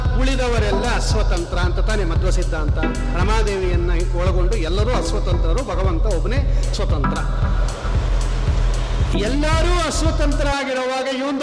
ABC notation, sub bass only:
X:1
M:4/4
L:1/16
Q:"Swing 16ths" 1/4=114
K:Em
V:1 name="Sub bass" clef=bass
E,,,3 E,,, z2 E,,,3 E,,, z E,,, z E,,,3 | E,,,3 E,,, z2 E,,,3 E,,, z E,,, z E,,,3 | E,,,3 E,,, z2 E,,,3 E,,, z E,,, z E,,,3 | E,,,3 E,,, z2 E,,,3 E,,, z E,,, z E,,,3 |
E,,,3 E,,, z2 E,,,3 E,,, z E,,, z E,,,3 |]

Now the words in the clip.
ಉಳಿದವರೆಲ್ಲ ಅಸ್ವತಂತ್ರ ಅಂತ ತಾನೇ ಮಧ್ವ ಸಿದ್ಧಾಂತ. ರಮಾದೇವಿಯನ್ನು ಒಳಗೊಂಡು ಎಲ್ಲರೂ ಅಸ್ವತಂತ್ರರು, ಭಗವಂತ ಒಬ್ಬನೇ ಸ್ವತಂತ್ರ. ಎಲ್ಲರೂ ಅಸ್ವತಂತ್ರ ಆಗಿರುವಾಗ